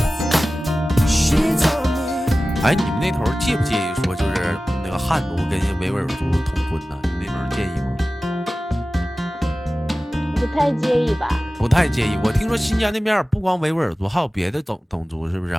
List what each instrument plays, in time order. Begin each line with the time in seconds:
Already playing: guzheng D#4 F4 G4
0.19 fingered electric bass D#2, tine electric piano D#3 A#3 D4 F5, closed hi-hat
0.43 guzheng D#4, tine electric piano D5, snare, closed hi-hat
0.66 fingered electric bass D#2, guzheng F4, tine electric piano D#5, closed hi-hat
0.90 tine electric piano D#3 A#3 D4, guzheng F4, kick, closed hi-hat
1.13 fingered electric bass D#3, closed hi-hat
1.36 guzheng F4, snare, closed hi-hat
1.49 fingered electric bass D#3
1.60 guzheng D#4, tine electric piano D5, kick, closed hi-hat
1.84 guzheng F4, tine electric piano D#5, kick, closed hi-hat
2.07 tine electric piano F5, closed hi-hat
2.31 fingered electric bass D2, tine electric piano F3 A#3 D4 G5, guzheng G4, kick, closed hi-hat
2.55 fingered electric bass D2, guzheng G4, snare, closed hi-hat
2.63 tine electric piano G#5
2.78 guzheng F4, tine electric piano A#5, snare, closed hi-hat
3.02 fingered electric bass D2, closed hi-hat
3.25 tine electric piano F3 A#3 D4, guzheng F4, kick, closed hi-hat
3.49 fingered electric bass D3, guzheng G4, closed hi-hat
3.72 guzheng F4, tine electric piano F5, snare
3.97 fingered electric bass C3
4.04 high tom
4.19 fingered electric bass D2, guzheng D#4, tine electric piano D5, kick, mid tom
4.35 mid tom
4.43 fingered electric bass G2, guzheng F4
4.67 fingered electric bass C2, guzheng C4, kick, closed hi-hat
4.91 fingered electric bass C2, closed hi-hat
5.13 guzheng D4, cross-stick, closed hi-hat
5.37 fingered electric bass D#2, guzheng D#4, closed hi-hat
5.61 guzheng G4, kick, closed hi-hat
5.86 fingered electric bass C3, closed hi-hat
6.08 guzheng D#4, cross-stick, closed hi-hat
6.21 fingered electric bass C3
6.32 guzheng G4, kick, closed hi-hat
6.56 guzheng D#4, kick, closed hi-hat
6.81 closed hi-hat
7.04 fingered electric bass F2, guzheng G4, kick, closed hi-hat
7.27 fingered electric bass C2, guzheng F4, closed hi-hat
7.51 guzheng G4, cross-stick, closed hi-hat
7.75 fingered electric bass C2, closed hi-hat
7.99 guzheng G4, kick, closed hi-hat
8.22 fingered electric bass F3, guzheng F4, closed hi-hat
8.46 guzheng F4, cross-stick, closed hi-hat
8.71 fingered electric bass A#2, kick, closed hi-hat
8.94 fingered electric bass F2, guzheng G4, kick, closed hi-hat
9.17 fingered electric bass F3, guzheng F4, closed hi-hat
9.42 fingered electric bass D#2, guzheng C4, kick, closed hi-hat
9.65 fingered electric bass D#2, closed hi-hat
9.89 guzheng D4, snare, closed hi-hat
10.12 fingered electric bass D#2, guzheng D#4, closed hi-hat
10.36 guzheng G4, kick, closed hi-hat
10.59 fingered electric bass D#3, snare, closed hi-hat
10.83 guzheng D#4, snare, closed hi-hat
10.94 fingered electric bass D#3
11.07 guzheng G4, kick, snare, closed hi-hat
11.30 guzheng D#4, kick, closed hi-hat
11.54 closed hi-hat
11.77 fingered electric bass D2, guzheng G4, kick, closed hi-hat
12.01 fingered electric bass D2, guzheng F4, snare, closed hi-hat
12.24 guzheng G4, snare, closed hi-hat
12.48 fingered electric bass D2, closed hi-hat
12.71 guzheng G4, kick, closed hi-hat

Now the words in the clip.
哎，你们那头介不介意说就是那个汉族跟维吾尔族通婚呢？你们那边介意吗？不太介意吧？不太介意。我听说新疆那边不光维吾尔族，还有别的种种族，是不是？